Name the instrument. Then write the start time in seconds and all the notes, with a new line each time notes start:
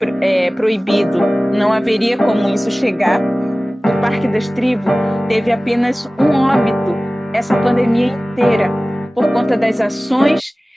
upright piano
Already playing: C3 G3 A#3 D#4 D5
0.88 C3 G3 A#3 D#4 D5
1.19 C3 G3 A#3 D#4 D5
2.19 C3 G3 A#3 D#4 D5
3.05 C3 G3 A#3 D#4 D5
3.84 G2 D3 A#3 G4 D5
4.87 G2 D3 A#3 G4 D5
6.19 G2 D3 A#3 G4 D5
6.53 G2 D3 A#3 G4 D5
7.50 G2 D3 A#3 G4 D5
8.41 G2 D3 A#3 G4 D5
9.20 C3 G3 A#3 D#4 D5
10.20 C3 G3 A#3 D#4 D5